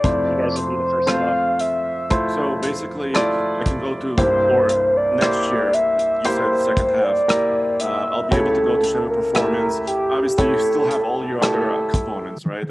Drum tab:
HH |x-x-x-x-x-x-x-x-|x-x-x-xxx-x-x-x-|x-x-x-x-x-x-x-x-|
SD |----r-------r---|----r-------r---|----r-------r---|
BD |o-------o-----o-|o---------o-----|o-------o-----o-|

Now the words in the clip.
you guys will be the first to know. So basically, I can go to, or next year, you said the second half, uh, I'll be able to go to Chevy Performance. Obviously, you still have all your other uh, components, right?